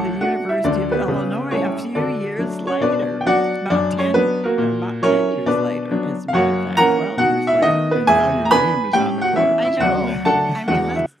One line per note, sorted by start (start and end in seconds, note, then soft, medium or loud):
0.00 0.12 A1 medium
0.00 0.12 A2 medium
0.00 0.19 A4 medium
0.00 0.19 F#5 medium
0.00 0.21 A5 medium
0.21 0.45 A3 soft
0.21 0.45 D4 soft
0.21 0.49 F#4 medium
0.21 0.50 F#5 medium
0.49 0.65 E4 soft
0.49 0.65 E5 medium
0.64 1.00 D2 medium
0.64 1.00 D3 medium
0.64 0.92 D4 soft
0.64 0.94 D5 medium
0.92 1.49 B3 soft
0.92 1.48 G4 soft
0.92 1.52 B4 medium
1.08 1.46 C#3 medium
1.51 1.76 G3 soft
1.51 1.76 A3 soft
1.51 1.93 C#4 medium
1.51 1.76 E4 soft
1.51 1.94 A4 soft
1.51 1.96 C#5 medium
1.95 2.33 D3 medium
1.95 2.37 D4 medium
1.95 2.21 F#4 soft
1.95 2.37 A4 soft
1.95 2.39 D5 medium
2.38 2.63 F#3 soft
2.38 2.63 A3 soft
2.38 2.63 D4 soft
2.67 2.82 C#4 medium
2.67 2.83 C#5 medium
2.81 3.19 B2 medium
2.81 3.19 D4 medium
2.81 3.19 B4 medium
2.81 3.21 D5 medium
3.21 3.26 G5 medium
3.25 3.50 F#3 soft
3.25 3.51 B3 soft
3.25 3.50 D4 soft
3.25 3.68 F#4 medium
3.25 3.68 D5 medium
3.25 3.71 F#5 medium
3.70 4.08 F#2 medium
3.70 3.98 D4 medium
3.70 3.99 D5 medium
3.98 4.14 C#4 medium
3.98 4.14 C#5 medium
4.14 4.38 F#3 medium
4.14 4.41 B3 medium
4.14 4.39 D4 soft
4.14 4.43 B4 loud
4.44 4.99 A#3 medium
4.44 4.99 F#4 medium
4.44 5.02 A#4 medium
4.58 4.95 A#2 medium
5.02 5.26 F#3 medium
5.02 5.43 C#4 medium
5.02 5.27 E4 medium
5.02 5.43 A#4 medium
5.02 5.46 C#5 medium
5.46 5.83 B2 medium
5.46 5.87 D4 medium
5.46 5.87 B4 medium
5.46 5.90 D5 medium
5.91 6.14 F#3 soft
5.91 6.14 B3 soft
5.91 6.15 D4 medium
6.28 6.33 F5 medium
6.33 6.70 F#2 medium
6.33 6.58 A#3 medium
6.33 6.74 F#4 medium
6.33 6.74 C#5 medium
6.33 6.76 F#5 medium
6.77 7.01 E3 medium
6.77 7.01 A#3 medium
6.77 7.02 C#4 medium
6.77 7.18 A#4 medium
6.77 7.17 F#5 medium
6.77 7.20 A#5 loud
7.17 7.55 B2 medium
7.17 7.44 D#4 soft
7.17 7.46 F#4 medium
7.17 7.47 F#5 loud
7.47 7.62 E4 medium
7.47 7.63 E5 medium
7.62 7.86 D#3 medium
7.62 7.86 A3 soft
7.62 7.87 B3 soft
7.62 7.90 D#4 medium
7.62 7.91 D#5 medium
7.91 8.06 B3 medium
7.91 8.07 B4 medium
8.07 8.44 E2 medium
8.07 8.32 G#3 soft
8.07 8.43 G#4 medium
8.07 8.43 E5 medium
8.07 8.46 G#5 loud
8.45 8.50 A#5 medium
8.50 8.74 E3 soft
8.50 8.75 B3 medium
8.50 8.75 D4 soft
8.50 8.92 B4 medium
8.50 8.92 G#5 medium
8.50 8.94 B5 loud
8.93 9.31 A2 medium
8.93 9.19 C#4 soft
8.93 9.21 G4 medium
8.93 9.22 G5 loud
9.21 9.37 F#4 medium
9.21 9.37 F#5 medium
9.36 9.60 E3 soft
9.36 9.61 B3 soft
9.36 9.61 C#4 soft
9.36 9.64 E4 medium
9.36 9.63 E5 medium
9.65 9.80 E4 medium
9.65 9.80 E5 medium
9.80 10.17 D2 medium
9.80 10.05 F#3 medium
9.80 10.22 F#4 medium
9.80 10.22 D5 medium
9.80 10.24 F#5 medium
10.25 10.49 F#3 soft
10.25 10.49 A3 soft
10.25 10.49 D4 medium
10.25 10.66 A4 medium
10.25 10.66 F#5 medium
10.25 10.68 A5 medium
10.67 11.05 E2 medium
10.67 10.91 E3 soft
10.67 10.93 G#3 soft
10.67 10.92 D4 soft
10.67 10.95 F#4 medium
10.67 10.96 F#5 medium
10.96 11.06 E4 soft
10.96 11.06 E5 medium